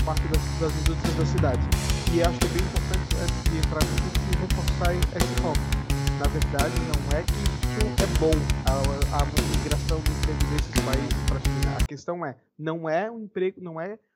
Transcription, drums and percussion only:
0.00 kick medium
0.00 crash medium
0.17 kick medium
0.34 kick loud
0.34 crash medium
0.69 crash medium
0.86 kick medium
1.05 snare medium
1.21 high tom medium
1.38 mid tom loud
1.54 floor tom medium
1.72 kick medium
1.72 crash loud
1.72 crash medium
1.90 kick medium
2.07 kick medium
2.07 crash medium
2.24 kick loud
2.41 kick medium
2.41 snare loud
2.41 crash medium
2.59 kick medium
2.76 kick medium
2.76 crash medium
2.94 kick medium
3.10 kick medium
3.10 crash medium
3.28 kick medium
3.46 kick medium
3.46 crash medium
3.63 kick medium
3.81 kick medium
3.81 snare loud
3.81 crash medium
3.98 kick medium
4.15 kick medium
4.15 crash medium
4.33 kick medium
4.50 kick medium
4.50 crash medium
4.68 kick medium
4.85 kick medium
4.85 crash medium
5.03 kick loud
5.20 kick medium
5.20 snare loud
5.20 crash medium
5.38 kick loud
5.55 kick medium
5.55 crash medium
5.72 kick loud
5.90 kick medium
5.90 crash medium
6.07 kick medium
6.25 kick medium
6.25 crash medium
6.42 kick medium
6.59 kick loud
6.59 snare loud
6.59 crash medium
6.76 kick medium
6.94 kick medium
6.94 crash medium
7.11 kick medium
7.28 kick medium
7.28 crash medium
7.46 kick medium
7.63 kick medium
7.63 crash medium
7.81 kick loud
7.98 kick medium
7.98 snare loud
7.98 crash medium
8.15 kick medium
8.33 kick medium
8.33 crash medium
8.50 kick medium
8.67 kick medium
8.67 crash medium
8.84 kick medium
9.02 kick medium
9.02 crash medium
9.19 kick medium
9.37 kick medium
9.37 snare loud
9.37 crash loud
9.54 kick medium
9.71 kick loud
9.71 crash medium
9.89 kick medium
10.06 kick medium
10.06 crash medium
10.23 kick medium
10.40 kick medium
10.40 crash medium
10.59 kick medium
10.76 kick medium
10.76 snare loud
10.76 crash medium
10.93 kick medium
11.11 kick medium
11.11 crash medium
11.28 kick medium
11.45 kick medium
11.45 crash medium
11.63 kick medium
11.79 kick medium
11.79 crash medium

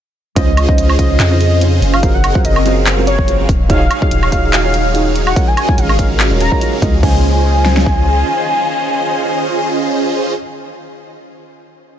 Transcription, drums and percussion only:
0.36 kick loud
0.36 closed hi-hat medium
0.57 closed hi-hat medium
0.57 high woodblock medium
0.69 kick loud
0.78 closed hi-hat medium
0.90 high woodblock medium
0.99 kick medium
0.99 closed hi-hat medium
1.20 clap loud
1.20 closed hi-hat medium
1.41 closed hi-hat medium
1.61 closed hi-hat medium
1.82 closed hi-hat medium
1.94 high woodblock medium
2.03 kick loud
2.03 closed hi-hat medium
2.24 closed hi-hat medium
2.24 high woodblock medium
2.35 kick loud
2.45 closed hi-hat medium
2.56 high woodblock medium
2.66 closed hi-hat medium
2.86 clap loud
2.86 closed hi-hat medium
3.07 closed hi-hat medium
3.19 kick medium
3.28 closed hi-hat medium
3.49 kick loud
3.49 closed hi-hat medium
3.70 kick loud
3.70 closed hi-hat medium
3.91 closed hi-hat medium
3.91 high woodblock medium
4.02 kick loud
4.11 closed hi-hat medium
4.23 high woodblock medium
4.32 kick medium
4.32 closed hi-hat medium
4.53 clap loud
4.53 closed hi-hat medium
4.74 closed hi-hat medium
4.95 closed hi-hat medium
5.16 closed hi-hat medium
5.27 high woodblock medium
5.36 kick loud
5.36 closed hi-hat medium
5.57 closed hi-hat medium
5.57 high woodblock medium
5.69 kick loud
5.78 closed hi-hat medium
5.89 high woodblock medium
5.99 kick medium
5.99 closed hi-hat medium
6.20 clap loud
6.20 closed hi-hat medium
6.41 closed hi-hat medium
6.52 kick medium
6.61 closed hi-hat medium
6.82 kick loud
6.82 closed hi-hat medium
7.03 kick loud
7.03 crash medium
7.66 snare medium
7.77 snare medium
7.86 kick medium

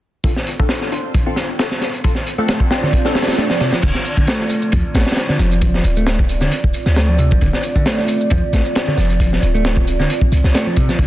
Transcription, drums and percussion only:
0.24 kick medium
0.24 closed hi-hat medium
0.36 snare soft
0.47 closed hi-hat medium
0.60 kick medium
0.69 snare loud
0.69 closed hi-hat medium
0.82 snare soft
0.92 closed hi-hat medium
1.14 kick loud
1.14 closed hi-hat medium
1.36 snare soft
1.36 closed hi-hat medium
1.59 snare loud
1.59 closed hi-hat medium
1.71 snare soft
1.81 snare soft
1.81 closed hi-hat medium
1.94 closed hi-hat soft
2.04 kick loud
2.04 closed hi-hat medium
2.15 snare soft
2.26 closed hi-hat medium
2.48 snare medium
2.48 closed hi-hat medium
2.60 kick medium
2.71 snare loud
2.71 closed hi-hat medium
2.83 snare soft
2.93 kick medium
2.93 closed hi-hat medium
3.05 snare soft
3.15 snare medium
3.15 closed hi-hat medium
3.22 snare medium
3.22 closed hi-hat medium
3.28 snare medium
3.28 closed hi-hat medium
3.33 snare medium
3.33 closed hi-hat medium
3.38 snare loud
3.38 closed hi-hat medium
3.50 snare loud
3.50 closed hi-hat medium
3.60 snare medium
3.60 closed hi-hat medium
3.72 snare medium
3.72 closed hi-hat medium
3.82 kick loud
3.82 closed hi-hat medium
3.82 crash medium
3.82 shaker soft
3.95 snare medium
4.05 closed hi-hat medium
4.05 shaker medium
4.17 kick medium
4.17 shaker soft
4.27 snare loud
4.27 closed hi-hat medium
4.27 shaker soft
4.41 snare soft
4.50 closed hi-hat medium
4.50 shaker medium
4.62 shaker soft
4.72 kick loud
4.72 closed hi-hat medium
4.72 shaker soft
4.95 snare medium
4.95 closed hi-hat medium
4.95 shaker medium
5.00 snare medium
5.00 closed hi-hat medium
5.07 snare medium
5.07 closed hi-hat medium
5.07 shaker soft
5.12 snare medium
5.12 closed hi-hat medium
5.17 snare loud
5.17 closed hi-hat medium
5.17 shaker soft
5.29 snare medium
5.39 snare soft
5.39 closed hi-hat medium
5.39 shaker medium
5.51 closed hi-hat soft
5.51 shaker soft
5.61 kick loud
5.61 closed hi-hat medium
5.61 shaker soft
5.74 snare soft
5.84 closed hi-hat medium
5.84 shaker medium
5.97 shaker soft
6.07 snare loud
6.07 closed hi-hat medium
6.07 shaker soft
6.19 kick medium
6.29 closed hi-hat medium
6.29 shaker medium
6.41 snare soft
6.41 shaker soft
6.51 closed hi-hat medium
6.51 shaker soft
6.64 kick medium
6.74 closed hi-hat medium
6.74 shaker medium
6.86 snare soft
6.86 shaker soft
6.96 snare loud
6.96 closed hi-hat medium
6.96 shaker soft
7.19 closed hi-hat medium
7.19 shaker medium
7.31 kick medium
7.31 shaker soft
7.41 kick loud
7.41 closed hi-hat medium
7.41 shaker soft
7.53 snare soft
7.63 closed hi-hat medium
7.63 shaker medium
7.76 kick medium
7.76 shaker soft
7.86 snare loud
7.86 closed hi-hat medium
7.86 shaker soft
7.98 snare soft
8.08 closed hi-hat medium
8.08 shaker medium
8.21 shaker soft
8.30 kick loud
8.30 closed hi-hat medium
8.30 shaker soft
8.53 snare medium
8.53 closed hi-hat medium
8.53 shaker medium
8.65 shaker soft
8.75 snare loud
8.75 closed hi-hat medium
8.75 shaker soft
8.88 snare soft
8.98 snare soft
8.98 closed hi-hat medium
8.98 shaker medium
9.09 closed hi-hat soft
9.09 shaker soft
9.20 kick loud
9.20 closed hi-hat medium
9.20 shaker soft
9.33 snare soft
9.43 closed hi-hat medium
9.43 shaker medium
9.55 shaker soft
9.65 snare loud
9.65 closed hi-hat medium
9.65 shaker soft
9.77 kick medium
9.87 closed hi-hat medium
9.87 shaker medium
10.00 snare soft
10.00 shaker soft
10.10 closed hi-hat medium
10.10 shaker soft
10.21 kick medium
10.32 closed hi-hat medium
10.32 shaker medium
10.44 snare soft
10.44 shaker soft
10.55 snare loud
10.55 closed hi-hat medium
10.55 shaker soft
10.77 kick loud
10.77 closed hi-hat medium
10.77 shaker medium
10.89 snare soft
10.89 shaker soft
10.99 kick loud
10.99 closed hi-hat medium
10.99 shaker soft

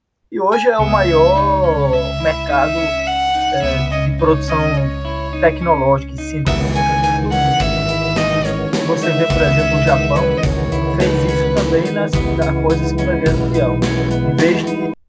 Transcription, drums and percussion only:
6.46 kick medium
6.46 crash medium
6.75 closed hi-hat medium
7.04 closed hi-hat medium
7.32 closed hi-hat medium
7.60 kick medium
7.60 closed hi-hat medium
7.89 closed hi-hat medium
8.16 snare medium
8.16 closed hi-hat medium
8.45 snare soft
8.45 closed hi-hat soft
8.73 snare medium
8.73 closed hi-hat medium
9.02 closed hi-hat medium
9.30 kick loud
9.30 closed hi-hat medium
9.59 closed hi-hat soft
9.87 closed hi-hat medium
10.16 closed hi-hat soft
10.43 kick medium
10.43 closed hi-hat medium
10.72 closed hi-hat medium
11.00 snare medium
11.00 closed hi-hat medium
11.29 closed hi-hat medium
11.57 snare medium
11.57 closed hi-hat medium
11.85 closed hi-hat medium
12.13 kick loud
12.13 closed hi-hat medium
12.42 closed hi-hat medium
12.70 closed hi-hat medium
12.98 closed hi-hat medium
13.26 kick medium
13.26 closed hi-hat medium
13.54 closed hi-hat medium
13.82 snare medium
13.82 closed hi-hat medium
14.11 closed hi-hat soft
14.39 snare medium
14.39 closed hi-hat medium
14.67 closed hi-hat medium

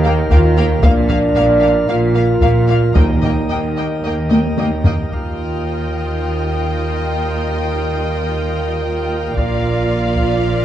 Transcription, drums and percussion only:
0.30 taiko medium
0.83 taiko loud
1.10 taiko low-mid soft
2.41 taiko medium
2.95 taiko medium
3.23 taiko low-mid soft
4.31 taiko high medium
4.58 taiko high medium
4.84 taiko low medium
5.11 taiko soft
9.37 taiko medium
10.16 taiko soft

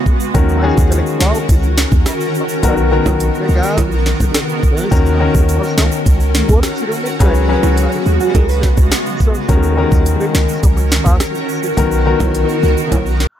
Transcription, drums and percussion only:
0.06 kick medium
0.06 shaker medium
0.20 shaker medium
0.35 kick loud
0.35 closed hi-hat medium
0.35 shaker medium
0.49 shaker medium
0.78 kick loud
0.78 shaker medium
0.92 closed hi-hat medium
0.92 shaker medium
1.06 shaker medium
1.20 snare loud
1.20 shaker medium
1.35 shaker medium
1.49 kick loud
1.49 closed hi-hat medium
1.49 shaker medium
1.63 shaker medium
1.77 snare loud
1.77 shaker medium
1.92 kick loud
1.92 shaker medium
2.06 cross-stick medium
2.06 snare medium
2.06 closed hi-hat medium
2.06 shaker medium
2.21 shaker medium
2.35 shaker medium
2.49 shaker medium
2.63 kick loud
2.63 closed hi-hat medium
2.63 shaker medium
2.77 shaker medium
3.06 kick medium
3.06 high timbale medium
3.06 shaker medium
3.20 closed hi-hat medium
3.20 shaker medium
3.35 shaker medium
3.49 shaker medium
3.63 shaker medium
3.78 kick loud
3.78 closed hi-hat medium
3.78 high timbale medium
3.78 shaker medium
3.92 shaker medium
4.06 snare medium
4.06 shaker medium
4.20 kick loud
4.20 shaker medium
4.34 cross-stick medium
4.34 snare loud
4.34 closed hi-hat medium
4.34 shaker medium
4.49 shaker medium
4.63 kick loud
4.63 shaker medium
4.77 shaker medium
4.92 kick loud
4.92 closed hi-hat medium
4.92 shaker medium
5.06 shaker medium
5.35 kick loud
5.35 shaker medium
5.49 closed hi-hat medium
5.49 shaker medium
5.63 shaker medium
5.77 snare loud
5.77 shaker medium
5.92 shaker medium
6.06 kick loud
6.06 closed hi-hat medium
6.06 shaker medium
6.20 shaker medium
6.35 snare loud
6.35 shaker medium
6.49 kick loud
6.49 shaker medium
6.63 cross-stick medium
6.63 snare medium
6.63 closed hi-hat medium
6.63 shaker medium
6.78 shaker medium
6.92 shaker medium
7.06 shaker medium
7.20 kick loud
7.20 closed hi-hat medium
7.20 shaker medium
7.34 shaker medium
7.63 high timbale medium
7.63 shaker medium
7.77 closed hi-hat medium
7.77 shaker medium
7.92 shaker soft
8.06 shaker medium
8.20 shaker medium
8.35 kick loud
8.35 closed hi-hat medium
8.35 high timbale medium
8.35 shaker medium
8.49 shaker soft
8.63 kick medium
8.63 snare medium
8.63 shaker soft
8.77 kick loud
8.77 shaker medium
8.92 cross-stick loud
8.92 snare loud
8.92 closed hi-hat medium
8.92 shaker medium
9.06 shaker soft
9.20 kick medium
9.20 shaker medium
9.34 shaker medium
9.49 kick loud
9.49 closed hi-hat medium
9.49 shaker medium
9.63 shaker medium
9.92 kick loud
9.92 shaker medium
10.06 closed hi-hat medium
10.06 shaker medium
10.20 shaker soft
10.35 snare loud
10.35 shaker medium
10.49 shaker medium
10.63 kick loud
10.63 closed hi-hat medium
10.63 shaker medium
10.77 shaker soft
10.91 snare loud
10.91 shaker medium
11.06 kick loud
11.06 shaker medium
11.20 cross-stick loud
11.20 snare medium
11.20 closed hi-hat medium
11.20 shaker medium
11.35 shaker soft
11.49 shaker medium
11.63 shaker medium
11.77 kick loud
11.77 closed hi-hat medium
11.77 shaker medium
11.92 shaker medium
12.20 kick loud
12.20 high timbale medium
12.20 shaker medium
12.35 closed hi-hat medium
12.35 shaker medium
12.49 shaker soft
12.63 shaker medium
12.77 shaker medium
12.92 kick loud
12.92 closed hi-hat medium
12.92 high timbale medium
12.92 shaker medium
13.06 shaker soft
13.20 snare medium
13.20 shaker medium

